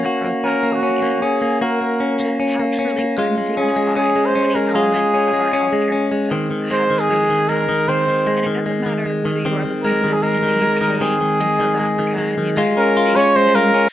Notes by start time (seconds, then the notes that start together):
Already playing: C#4
0.05 A#3 F#4
0.24 A#3
0.44 C#4 A#4
0.63 A#3
0.73 F#4
0.83 C#4
1.02 A#3
1.22 C#4 G#4
1.42 A#3
1.61 A#3 F#4 A#4
1.81 A#3
2.00 C#4
2.20 A#3
2.40 C#4
2.59 A#3
2.79 C#4
2.99 A#3
3.18 G#3 F4
3.38 G#3
3.57 C#4 G#4
3.76 G#3
3.96 C#4 G#4
4.16 G#3
4.26 C5
4.35 C#4
4.55 G#3 A#4
4.75 G#3 F4 G#4
4.95 G#3
5.14 C#4
5.33 G#3
5.53 C#4
5.73 G#3
5.92 C#4
6.12 G#3
6.31 D#3 C4
6.51 D#3
6.71 G#3 C5
6.90 D#3
7.00 G#4
7.10 G#3
7.30 D#3
7.49 G#3 A#4
7.69 D#3
7.88 D#3 C4 C5
8.08 D#3
8.27 G#3
8.47 D#3
8.66 G#3
8.86 D#3
9.06 G#3
9.25 D#3
9.45 D#3 C4
9.65 D#3
9.83 G#3 A#4
10.04 D#3
10.13 G#4
10.23 G#3 A#4
10.43 D#3
10.62 G#3
10.81 D#3
11.01 D#3 C4 G#4
11.21 D#3
11.40 G#3
11.60 D#3
11.79 G#3
11.99 D#3
12.18 G#3
12.38 D#3
12.57 G#3 F4
12.77 C#4 A#4
12.97 F4
13.16 C#4 C#5
13.36 G#3 C5
13.55 F4 A#4
13.74 C#4